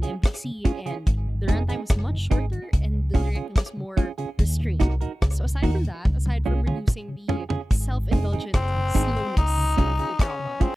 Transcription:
0.02 tonewheel organ C#3, clean electric guitar C#4 F4 G#4, closed hi-hat
0.23 kick, cross-stick, closed hi-hat
0.44 tonewheel organ C#3
0.65 tonewheel organ G#3 C#4 F4, clean electric guitar C#4 F4 G#4, kick, closed hi-hat
0.86 tonewheel organ C#3, clean electric guitar C#4 F4 G#4, closed hi-hat
1.07 fingered electric bass G#1, kick, closed hi-hat
1.28 tonewheel organ G#2 D#3
1.48 fingered electric bass F1, tonewheel organ G#3 C4 D#4, clean electric guitar C4 D#4 G#4, kick, closed hi-hat
1.69 tonewheel organ G#2 D#3, clean electric guitar C4 D#4 G#4, closed hi-hat
1.90 fingered electric bass F#1, kick, cross-stick, closed hi-hat
2.11 tonewheel organ G#2 D#3
2.31 fingered electric bass G#1, tonewheel organ G#3 C4 D#4, clean electric guitar C4 D#4 G#4, kick, closed hi-hat
2.52 tonewheel organ G#2 D#3, closed hi-hat
2.73 fingered electric bass C#2, kick, closed hi-hat
2.93 tonewheel organ C#3
3.14 fingered electric bass C2, tonewheel organ G#3 C#4 F4, clean electric guitar C#4 F4 G#4, kick, open hi-hat
3.35 tonewheel organ C#3, clean electric guitar C#4 F4 G#4, closed hi-hat
3.56 kick, cross-stick, closed hi-hat
3.77 tonewheel organ C#3
3.97 tonewheel organ G#3 C#4 F4, clean electric guitar C#4 F4 G#4, kick, closed hi-hat
4.18 tonewheel organ C#3, clean electric guitar C#4 F4 G#4, closed hi-hat
4.39 fingered electric bass D#2, kick, closed hi-hat
4.60 tonewheel organ D#2 A#2
4.80 fingered electric bass C2, tonewheel organ A#3 D#4 F#4, clean electric guitar D#4 F#4 A#4, kick, cross-stick, closed hi-hat
5.01 tonewheel organ D#2 A#2, clean electric guitar D#4 F#4 A#4, closed hi-hat
5.22 fingered electric bass C#2, kick, cross-stick, closed hi-hat
5.43 tonewheel organ D#2 A#2
5.63 fingered electric bass D#2, tonewheel organ A#3 D#4 F#4, clean electric guitar D#4 F#4 A#4, kick, open hi-hat
5.84 tonewheel organ D#2 A#2, closed hi-hat
6.05 fingered electric bass C#2, kick, high tom
6.25 tonewheel organ C#3, high tom
6.46 fingered electric bass C2, tonewheel organ G#3 C#4 F4, clean electric guitar C#4 F4 G#4
6.66 tonewheel organ C#3, clean electric guitar C#4 F4 G#4, mid tom
6.88 kick, mid tom
7.08 tonewheel organ C#3
7.28 tonewheel organ G#3 C#4 F4, clean electric guitar C#4 F4 G#4, floor tom
7.49 tonewheel organ C#3, clean electric guitar C#4 F4 G#4, floor tom
7.71 fingered electric bass G#1, kick, closed hi-hat
7.91 tonewheel organ G#2 D#3
8.11 fingered electric bass F1, tonewheel organ G#3 C4 D#4, clean electric guitar C4 D#4 G#4, kick, open hi-hat
8.33 tonewheel organ G#2 D#3, clean electric guitar C4 D#4 G#4, closed hi-hat
8.54 fingered electric bass F#1, tenor saxophone C4, kick, cross-stick, closed hi-hat
8.74 tonewheel organ G#2 D#3
8.95 fingered electric bass G#1, tonewheel organ G#3 C4 D#4, clean electric guitar C4 D#4 G#4, kick, closed hi-hat
9.16 tonewheel organ G#2 D#3, closed hi-hat
9.37 fingered electric bass C#2, tenor saxophone D#4, kick, closed hi-hat
9.57 tonewheel organ C#3
9.77 fingered electric bass C2, tonewheel organ G#3 C#4 F4, clean electric guitar C#4 F4 G#4, kick, closed hi-hat
9.98 tonewheel organ C#3, clean electric guitar C#4 F4 G#4, closed hi-hat
10.19 tenor saxophone C#4, kick, cross-stick, closed hi-hat
10.39 tonewheel organ C#3
10.60 tonewheel organ G#3 C#4 F4, tenor saxophone C4, clean electric guitar C#4 F4 G#4, kick, closed hi-hat

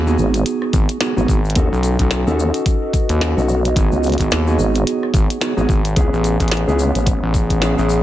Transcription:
Already playing: analog synth bass D#2
0.06 clean electric guitar B3 D#4 F#4 G#4, shaker
0.18 wobble bass G#1, shaker
0.34 closed hi-hat, shaker
0.46 closed hi-hat, shaker
0.62 cross-stick
0.73 analog synth bass G#1, kick, closed hi-hat, shaker
0.89 closed hi-hat, shaker
1.00 clean electric guitar B3 D#4 F#4 G#4, snare, closed hi-hat, shaker
1.16 wobble bass G#1, clean electric guitar B3 D#4 F#4 G#4, shaker
1.28 analog synth bass G#1, kick, shaker
1.45 shaker
1.50 closed hi-hat
1.55 wobble bass D#2, clean electric guitar C#4 D#4 F#4 A4, ambient pad F#4, kick, closed hi-hat, shaker
1.72 analog synth bass B1, shaker
1.83 closed hi-hat, shaker
1.93 ambient pad D#5
1.99 analog synth bass B1, clean electric guitar C#4 D#4 F#4 A4, kick, closed hi-hat, shaker
2.11 snare, closed hi-hat, shaker
2.15 ambient pad B4
2.27 wobble bass D#2, clean electric guitar C#4 D#4 F#4 A4, shaker
2.39 shaker
2.54 closed hi-hat, shaker
2.66 kick, closed hi-hat, shaker
2.93 kick, closed hi-hat, shaker
3.09 analog synth bass D#2, closed hi-hat, shaker
3.21 clean electric guitar C#4 D#4 F#4 A4, snare, closed hi-hat, shaker
3.36 wobble bass B1, clean electric guitar C#4 D#4 F#4 A4, shaker
3.49 shaker
3.65 closed hi-hat, shaker
3.75 analog synth bass G#1, clean electric guitar B3 D#4 F#4 G#4, ambient pad G#4, kick, closed hi-hat, shaker
3.92 wobble bass C#2, shaker
4.03 closed hi-hat, shaker
4.07 ambient pad C#5, closed hi-hat
4.10 closed hi-hat
4.12 closed hi-hat
4.18 analog synth bass G#1, clean electric guitar B3 D#4 F#4 G#4, kick, closed hi-hat, shaker
4.21 closed hi-hat
4.31 analog synth bass D#2, snare, closed hi-hat, shaker
4.47 clean electric guitar B3 D#4 F#4 G#4, shaker
4.59 wobble bass G#1, shaker
4.75 ambient pad F#5, closed hi-hat, shaker
4.87 closed hi-hat, shaker
5.03 cross-stick
5.14 analog synth bass G#1, kick, closed hi-hat, shaker
5.30 closed hi-hat, shaker
5.41 clean electric guitar B3 D#4 F#4 G#4, snare, closed hi-hat, shaker
5.57 wobble bass G#1, clean electric guitar B3 D#4 F#4 G#4, shaker
5.69 analog synth bass G#1, kick, shaker
5.85 closed hi-hat, shaker
5.96 wobble bass C#2, clean electric guitar B3 C#4 E4 G#4, kick, closed hi-hat, shaker
6.13 analog synth bass A1, shaker
6.24 closed hi-hat, shaker
6.40 analog synth bass A1, clean electric guitar B3 C#4 E4 G#4, kick, closed hi-hat, shaker
6.48 snare, closed hi-hat
6.52 closed hi-hat, shaker
6.57 closed hi-hat
6.67 wobble bass C#2, clean electric guitar B3 C#4 E4 G#4, shaker
6.79 shaker
6.95 wobble bass A1, closed hi-hat, shaker
7.07 kick, closed hi-hat, shaker
7.23 analog synth bass A1
7.34 kick, shaker
7.50 kick, closed hi-hat, shaker
7.60 clean electric guitar B3 C#4 E4 G#4, snare, closed hi-hat, shaker
7.77 analog synth bass A1, clean electric guitar B3 C#4 E4 G#4, shaker
7.89 shaker

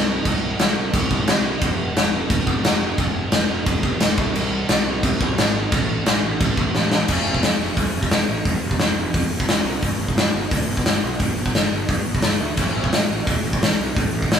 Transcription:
Already playing: picked electric bass C2
0.25 picked electric bass C2, kick, crash
0.59 picked electric bass C2, snare, crash
0.76 picked electric bass C2
0.93 picked electric bass C2, kick, crash
1.10 picked electric bass C2, kick
1.26 picked electric bass C2, snare, crash
1.61 picked electric bass F1, kick, crash
1.95 picked electric bass F1, snare, crash
2.13 picked electric bass F1
2.30 picked electric bass F1, kick, crash
2.47 picked electric bass F1, kick
2.63 picked electric bass F1, snare, crash
2.98 picked electric bass F1, kick, crash
3.32 picked electric bass F1, snare, crash
3.49 picked electric bass F1
3.66 picked electric bass F1, kick, crash
3.83 picked electric bass F1, kick
4.00 picked electric bass F1, snare, crash
4.18 picked electric bass C2, kick
4.34 picked electric bass C2, crash
4.69 picked electric bass C2, snare, crash
4.86 picked electric bass C2
5.03 picked electric bass C2, kick, crash
5.20 picked electric bass C2, kick
5.37 picked electric bass G#1, snare, crash
5.72 picked electric bass A1, kick, crash
6.06 picked electric bass A1, snare, crash
6.23 picked electric bass A1
6.40 picked electric bass A1, kick, crash
6.57 picked electric bass A1, kick
6.74 picked electric bass A1, snare
6.92 snare
7.08 picked electric bass F1, kick, crash
7.26 picked electric bass F1
7.34 kick
7.42 picked electric bass F2, snare, open hi-hat
7.59 picked electric bass F1
7.77 picked electric bass C2, kick, open hi-hat
7.94 picked electric bass F1
8.03 kick
8.11 picked electric bass F1, snare, open hi-hat
8.28 picked electric bass A1
8.45 picked electric bass F1, kick, open hi-hat
8.62 picked electric bass F1
8.71 kick
8.79 picked electric bass F1, snare, open hi-hat
8.95 picked electric bass F1
9.14 picked electric bass F2, kick, open hi-hat
9.31 picked electric bass F1
9.40 kick
9.48 picked electric bass F1, snare, open hi-hat
9.64 picked electric bass C2
9.82 picked electric bass G1, kick, open hi-hat
9.99 picked electric bass G1
10.08 kick
10.15 picked electric bass G2, snare, open hi-hat
10.33 picked electric bass G1
10.51 picked electric bass D2, kick, open hi-hat
10.68 picked electric bass G1
10.77 kick
10.85 picked electric bass G1, snare, open hi-hat
11.03 picked electric bass B1
11.19 picked electric bass G1, kick, open hi-hat
11.37 picked electric bass G1
11.46 kick
11.55 picked electric bass G1, snare, open hi-hat
11.71 picked electric bass G1
11.89 picked electric bass G2, kick, open hi-hat
12.06 picked electric bass G1
12.15 kick
12.22 picked electric bass G1, snare, open hi-hat
12.41 picked electric bass D2
12.57 picked electric bass A1, kick, crash
12.75 picked electric bass A1
12.84 kick
12.92 picked electric bass A2, snare, open hi-hat
13.10 picked electric bass A1
13.26 picked electric bass E2, kick, open hi-hat
13.44 picked electric bass A1
13.53 kick
13.62 picked electric bass A1, snare, open hi-hat
13.79 picked electric bass C2
13.96 picked electric bass A1, kick, open hi-hat
14.13 picked electric bass A1
14.22 kick
14.30 picked electric bass A1, snare, open hi-hat

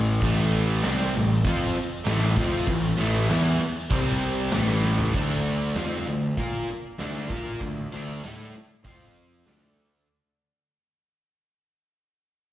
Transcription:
Already playing: picked electric bass A1, overdriven electric guitar A2 E3 A3
0.21 picked electric bass A1, overdriven electric guitar A2 E3, kick, crash
0.25 overdriven electric guitar A3
0.52 crash
0.83 picked electric bass C2, overdriven electric guitar C3 G3 C4, snare, crash
1.14 picked electric bass A1, overdriven electric guitar A2 E3, crash
1.44 picked electric bass F2, overdriven electric guitar F3 C4 F4, kick, crash
1.75 muted overdriven electric guitar stroke, muted picked electric bass stroke, crash
2.06 picked electric bass A1, overdriven electric guitar A2 E3 A3, snare, crash
2.37 picked electric bass F2, overdriven electric guitar F3 C4 F4, kick, crash
2.67 picked electric bass A1, overdriven electric guitar A2 E3, kick, crash
2.97 picked electric bass A1, overdriven electric guitar A2 E3 A3, crash
3.29 picked electric bass E2, overdriven electric guitar E3 B3 E4, snare, crash
3.60 muted overdriven electric guitar stroke, muted picked electric bass stroke, crash
3.91 picked electric bass C2, overdriven electric guitar C3 G3 C4, kick, crash
4.23 crash
4.51 picked electric bass A1, overdriven electric guitar A2 E3 A3, snare, crash
4.84 snare
4.99 floor tom
5.13 picked electric bass D2, overdriven electric guitar D3 A3 D4, kick, crash
5.45 closed hi-hat
5.75 picked electric bass F2, overdriven electric guitar F3 C4 F4, snare, closed hi-hat
6.07 picked electric bass D2, overdriven electric guitar D3 A3, closed hi-hat
6.37 picked electric bass A#2, overdriven electric guitar A#3 F4 A#4, kick, closed hi-hat
6.67 muted overdriven electric guitar stroke, muted picked electric bass stroke, closed hi-hat
6.98 picked electric bass D2, overdriven electric guitar D3 A3 D4, snare, closed hi-hat
7.29 picked electric bass A#2, overdriven electric guitar A#3 F4 A#4, kick, closed hi-hat
7.61 picked electric bass D2, overdriven electric guitar D3 A3, kick, closed hi-hat
7.92 picked electric bass D2, overdriven electric guitar D3 A3 D4, closed hi-hat
8.23 picked electric bass A2, overdriven electric guitar A3 E4 A4, snare, closed hi-hat
8.54 muted overdriven electric guitar stroke, muted picked electric bass stroke, closed hi-hat
8.84 picked electric bass F2, overdriven electric guitar F3 C4 F4, kick, closed hi-hat
9.16 closed hi-hat
9.46 picked electric bass D2, overdriven electric guitar D3 A3 D4, snare, closed hi-hat
9.77 closed hi-hat

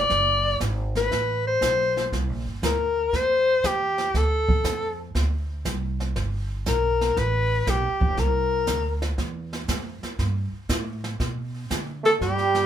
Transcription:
Already playing: alto saxophone D5
0.10 upright bass F#1, brush sweep, kick, snare
0.60 upright bass G#1, kick, snare, hi-hat pedal
0.95 alto saxophone B4, snare
1.11 upright bass A1, brush sweep, kick, snare
1.47 alto saxophone C5
1.61 upright bass B1, kick, snare, hi-hat pedal
1.97 snare
2.12 upright bass C2, brush sweep, kick, snare
2.29 upright bass A#1
2.45 upright bass G1
2.62 upright bass D2, alto saxophone A#4, kick, snare, hi-hat pedal
3.13 upright bass F2, alto saxophone C5, brush sweep, kick, snare
3.64 upright bass E2, alto saxophone G4, kick, snare, hi-hat pedal
3.98 snare
4.14 upright bass D2, alto saxophone A4, brush sweep, kick, snare
4.49 kick
4.64 upright bass F2, kick, snare, hi-hat pedal
5.15 upright bass D2, brush sweep, kick, snare
5.65 upright bass C2, kick, snare, hi-hat pedal
6.00 snare
6.16 upright bass G1, brush sweep, kick, snare
6.66 upright bass B1, alto saxophone A#4, kick, snare, hi-hat pedal
7.01 snare
7.17 upright bass A1, alto saxophone B4, brush sweep, kick, snare
7.67 upright bass B1, alto saxophone G4, kick, snare, hi-hat pedal
7.83 upright bass G1
8.00 upright bass F1, kick
8.17 upright bass C2, alto saxophone A#4, brush sweep, kick, snare
8.67 upright bass D2, kick, snare, hi-hat pedal
9.02 snare
9.18 upright bass E2, brush sweep, kick, snare
9.53 snare
9.68 upright bass F2, kick, snare, hi-hat pedal
10.02 muted upright bass stroke, snare
10.19 upright bass G2, brush sweep, kick, snare
10.52 muted upright bass stroke
10.69 upright bass A2, kick, snare, hi-hat pedal
11.04 snare
11.20 upright bass B2, brush sweep, kick, snare
11.70 upright bass D3, kick, snare, hi-hat pedal
12.03 trombone A3, alto saxophone A4, snare
12.20 upright bass G2, trombone G3, alto saxophone G4, brush sweep, kick, snare
12.38 snare
12.55 snare

